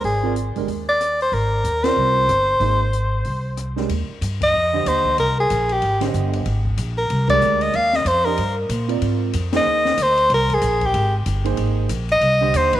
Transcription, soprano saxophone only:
0.05 0.34 G#4 medium
0.89 1.18 D5 medium
1.22 1.35 C5 medium
1.34 1.85 A#4 medium
1.84 3.57 C5 medium
4.43 4.89 D#5 medium
4.88 5.19 C5 medium
5.19 5.37 A#4 medium
5.40 5.74 G#4 medium
5.72 6.03 G4 medium
6.98 7.27 A#4 medium
7.30 7.64 D5 medium
7.62 7.77 D#5 medium
7.76 7.97 F5 loud
7.96 8.09 D#5 medium
8.07 8.27 C5 medium
8.25 8.57 A#4 medium
9.56 10.04 D#5 loud
10.03 10.32 C5 medium
10.34 10.55 A#4 medium
10.54 10.87 G#4 medium
10.86 11.16 G4 medium
12.12 12.58 D#5 loud
12.57 12.77 C5 medium
12.75 12.79 B4 medium

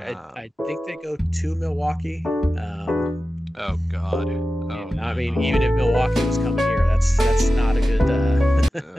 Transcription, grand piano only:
0.59 0.97 E4 soft
0.59 0.97 G#4 soft
0.59 0.98 B4 soft
0.59 0.97 C#5 soft
2.25 2.42 D4 medium
2.25 2.43 F#4 soft
2.25 2.43 A4 soft
2.25 2.43 D5 medium
2.87 3.05 D4 medium
2.87 3.05 F#4 medium
2.87 3.05 G#4 medium
2.87 3.05 B4 medium
4.13 4.89 D4 soft
4.13 4.89 G4 soft
4.13 4.89 G#4 soft
4.13 4.89 C5 soft
5.36 5.52 A2 soft
5.36 5.52 C#4 soft
5.36 5.53 E4 soft
5.36 5.53 G#4 soft
5.36 5.53 B4 soft
5.53 5.88 A4 medium
5.86 5.96 A#4 medium
5.94 6.59 B4 medium
6.16 6.54 B3 medium
6.16 6.55 C#4 soft
6.16 6.54 E4 soft
6.16 6.55 G#4 medium
6.58 7.22 C#5 medium
7.19 7.39 A4 medium
7.40 8.00 B3 soft
7.40 8.00 C#4 soft
7.40 8.00 E4 soft
8.00 8.68 B3 soft
8.00 8.68 C#4 soft
8.00 8.68 E4 soft
8.00 8.68 G4 medium
8.00 8.44 B4 medium
8.40 8.68 C#5 medium

